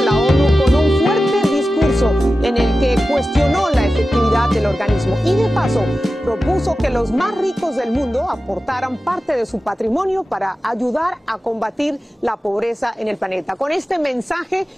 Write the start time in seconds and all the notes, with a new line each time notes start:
Already playing: A#3 D4 F4 G4 A4 F5 G5
0.11 G1, high tom
0.29 D2 G2 F3 A#3 D4, mid tom
0.49 floor tom
0.65 D#2 A#3 C#4 D#4 F4 G4 C#5 D#5, kick, closed hi-hat
1.05 D#3 A#3 C#4 G4
1.26 snare
1.43 snare, closed hi-hat
1.82 A#1 D#3 A#3 C#4 G4, kick
2.20 A#3 C#4 F4 G4, closed hi-hat
2.58 A#1 D#3 A#3 C#4 F4 G4 G5
2.97 F5, snare, closed hi-hat
3.17 D#2 G5
3.35 D#2 D#3 A#3 C#4 G4 F5, kick
3.54 D#2, snare
3.58 D5
3.74 D2 C4 D4 F#4 A4 C5 C#5 D5 F#5, kick, closed hi-hat
3.96 C5
4.12 D2 D3 A3 C4 F#4 D5
4.34 snare
4.51 C5, snare, closed hi-hat
4.88 A1 D3 A3 C4 F#4, kick
5.27 C4 D4 F#4 A4, closed hi-hat
5.64 D3 A3 C4 D4 F#4 A4
6.04 snare, closed hi-hat
6.23 D2
6.41 D2 D3 A3 C4 F#4, kick
6.79 G1 A#3 D4 F4 G4 A4 F5 G5, kick, closed hi-hat
7.18 G3 D4 F4 A#4 G5
7.57 snare, closed hi-hat
7.95 D2 G3 D4 F4 A#4, kick
8.19 F5
8.33 C2 A#3 D4 D#4 G4 A#4 C5 G5 A#5, closed hi-hat
8.70 G2 C3 A#3 D4 D#4 G4 A#4
8.75 F5
8.94 C5
9.10 C5, snare, closed hi-hat
9.31 C2
9.48 C2 C3 A#3 D#4 G4, kick
9.68 C2
9.85 D2 A3 C4 D4 F#4 D5 F#5, kick, closed hi-hat
10.24 D2 D3 A3 C4 F#4
10.63 snare, closed hi-hat
11.01 A1 D3 A3 C4 F#4 C5, kick
11.39 A3 C4 D4 F#4 D5, closed hi-hat
11.77 D3 A3 C4 D4 F#4 F#5
11.99 C6
12.17 D6, snare, closed hi-hat
12.36 D2
12.55 D2 D3 A3 C4 F#4 D6, kick